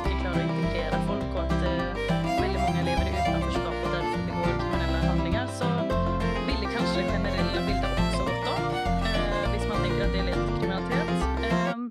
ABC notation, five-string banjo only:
X:1
M:4/4
L:1/8
Q:"Swing" 1/4=204
K:F
V:1 name="Five-string banjo"
G, C E G, E C G, E | C E G G, G C E G, | G, E G, C E G, E G | B, D B, D D B, D G |
G, C E G, E C G, E | A, F A, C F G C F | A, C G F C G C A, | B, D B, D D G D D |
B, D G D D G D B, | F, F G F G F A, G |]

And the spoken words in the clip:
ikke klarer å integrere folk, og at veldig mange lever i utenforskap og derfor begår kriminelle handlinger, så ville kanskje det generelle bildet også gått opp. Hvis man tenker at det leder til kriminalitet.